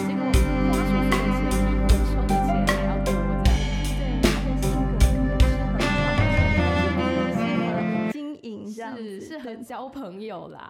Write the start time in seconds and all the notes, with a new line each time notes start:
Already playing: D#3 G3 C4 D4 G4
0.16 C4
0.34 G1 G3, kick, closed hi-hat
0.73 G3, closed hi-hat
1.12 G3, cross-stick, closed hi-hat
1.51 G#1 G3, closed hi-hat
1.89 G3, kick, closed hi-hat
2.28 G1 G3 G5, closed hi-hat
2.48 F5
2.67 G3 D5, cross-stick, closed hi-hat
3.06 G3 C5, closed hi-hat
3.45 G1 G3 C4 D5, kick, crash
3.85 closed hi-hat
4.23 G1, snare, closed hi-hat
4.62 C3 G3 C4, closed hi-hat
5.00 kick, closed hi-hat
5.40 G1 C4, kick, closed hi-hat
5.78 F1 D4, snare
5.98 high tom
6.18 D#1 D#4, mid tom
6.37 floor tom
6.57 D#3 F3 D4 A4 C5 F5
6.76 F3
6.96 F3 C4
7.16 F3
7.35 F3 A#3
7.55 F3
7.74 F3 A3
7.94 F3